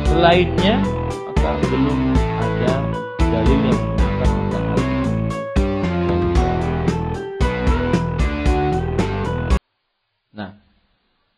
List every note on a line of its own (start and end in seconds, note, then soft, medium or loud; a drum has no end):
0.00 0.28 D2 medium
0.00 0.31 D3 medium
0.00 0.32 D4 medium
0.05 0.32 F#4 medium
0.05 kick medium
0.05 closed hi-hat medium
0.31 0.57 E1 medium
0.31 0.53 E2 medium
0.31 0.59 G4 medium
0.31 closed hi-hat medium
0.58 0.83 G1 medium
0.58 0.84 G2 medium
0.58 0.84 G3 loud
0.58 0.83 A4 medium
0.58 snare medium
0.58 closed hi-hat medium
0.83 1.09 E1 medium
0.83 1.06 E2 medium
0.83 1.11 B4 medium
0.83 closed hi-hat medium
1.10 1.35 G4 medium
1.10 closed hi-hat medium
1.36 1.61 D2 medium
1.36 1.62 D3 medium
1.36 1.63 D4 medium
1.36 1.85 B4 medium
1.36 kick loud
1.36 closed hi-hat medium
1.62 2.12 C2 medium
1.62 2.14 C3 medium
1.62 2.15 C4 medium
1.62 snare loud
1.62 closed hi-hat medium
1.89 closed hi-hat medium
2.15 2.64 A1 medium
2.15 2.67 A2 medium
2.15 2.68 A3 medium
2.15 2.42 A4 medium
2.15 kick medium
2.15 closed hi-hat medium
2.41 2.69 B4 medium
2.41 closed hi-hat medium
2.67 2.92 A1 medium
2.67 2.89 A2 medium
2.67 2.92 C#5 medium
2.67 snare medium
2.67 closed hi-hat medium
2.93 3.21 B4 medium
2.93 closed hi-hat medium
3.19 3.44 E2 medium
3.19 3.45 E3 medium
3.19 3.46 E4 medium
3.19 3.47 A4 medium
3.19 kick medium
3.19 closed hi-hat medium
3.46 3.71 A1 medium
3.46 3.71 A2 medium
3.46 3.72 A3 medium
3.46 3.73 B4 medium
3.46 kick loud
3.46 closed hi-hat medium
3.72 3.97 A1 medium
3.72 3.93 A2 medium
3.72 4.00 C#5 medium
3.72 snare loud
3.72 closed hi-hat medium
3.98 4.48 G1 medium
3.98 4.51 G2 medium
3.98 4.51 G3 medium
3.98 4.27 B4 medium
3.98 kick loud
3.98 snare soft
3.98 closed hi-hat medium
4.25 4.50 A4 medium
4.25 kick medium
4.25 closed hi-hat medium
4.51 4.76 A1 medium
4.51 4.73 A2 medium
4.51 4.78 B4 medium
4.51 closed hi-hat medium
4.77 5.03 C2 medium
4.77 5.03 C3 medium
4.77 5.04 C4 medium
4.77 5.29 C#5 medium
4.77 snare medium
4.77 closed hi-hat medium
5.04 5.29 A1 medium
5.04 5.25 A2 medium
5.04 closed hi-hat medium
5.30 6.05 C#5 medium
5.30 closed hi-hat medium
5.56 5.81 G2 medium
5.56 5.82 G3 medium
5.56 5.83 G4 medium
5.56 kick loud
5.56 closed hi-hat medium
5.82 6.32 F2 medium
5.82 6.34 F3 medium
5.82 6.35 F4 medium
5.82 snare soft
6.09 mid tom medium
6.22 floor tom medium
6.35 6.84 E1 medium
6.35 6.86 E2 medium
6.35 6.87 E3 medium
6.35 6.62 F#4 medium
6.35 kick medium
6.35 closed hi-hat medium
6.35 splash medium
6.61 6.89 G4 medium
6.61 closed hi-hat medium
6.88 7.13 E1 medium
6.88 7.09 E2 medium
6.88 7.15 A4 medium
6.88 snare medium
6.88 closed hi-hat medium
7.14 7.42 G4 medium
7.14 closed hi-hat medium
7.41 7.65 B1 medium
7.41 7.66 B2 medium
7.41 7.67 B3 medium
7.41 7.67 B4 loud
7.41 kick medium
7.41 closed hi-hat medium
7.67 7.91 E1 medium
7.67 7.93 E2 medium
7.67 7.93 E3 medium
7.67 8.17 B4 medium
7.67 kick loud
7.67 closed hi-hat medium
7.93 8.18 E1 medium
7.93 8.14 E2 medium
7.93 snare loud
7.93 closed hi-hat medium
8.19 8.68 D2 medium
8.19 8.71 D3 medium
8.19 8.71 D4 medium
8.19 kick medium
8.19 closed hi-hat medium
8.46 8.72 F#4 medium
8.46 kick medium
8.46 closed hi-hat medium
8.72 8.96 E1 medium
8.72 8.93 E2 medium
8.72 8.99 G4 medium
8.72 closed hi-hat medium
8.98 9.23 G1 medium
8.98 9.24 G2 medium
8.98 9.24 G3 medium
8.98 9.26 A4 medium
8.98 snare loud
8.98 closed hi-hat medium
9.24 9.49 E1 medium
9.24 9.45 E2 medium
9.24 9.51 B4 medium
9.24 closed hi-hat medium
9.50 9.57 G1 medium
9.50 9.57 G2 medium
9.50 9.57 G3 medium
9.50 9.57 C#5 loud
9.50 kick medium
9.50 closed hi-hat medium